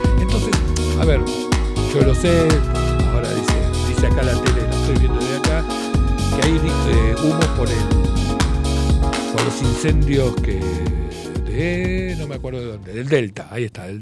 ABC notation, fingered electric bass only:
X:1
M:4/4
L:1/16
Q:"Swing 16ths" 1/4=122
K:G#m
V:1 name="Fingered electric bass" clef=bass
G,,, z G,,, z D,, D,,4 z4 z G,,, z | E,,, z E,,, z B,,, B,,,4 z4 E,,,2 z | E,,, z E,,, z B,,, B,,,4 z6 z | F,,, z F,,, z C,, C,,4 z4 F,,,2 z |
F,,, z F,,, z C,, C,,4 z4 z F,,, z | G,,, z G,,, z D,, D,,4 z4 G,,,2 z | G,,, z G,,, z D,, D,,4 z6 z |]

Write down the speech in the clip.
Entonces, a ver, yo lo sé, ahora dice, dice acá la tele, la estoy viendo desde acá, que hay eh, humos por el por los incendios que de no me acuerdo de dónde, del Delta, ahí está, del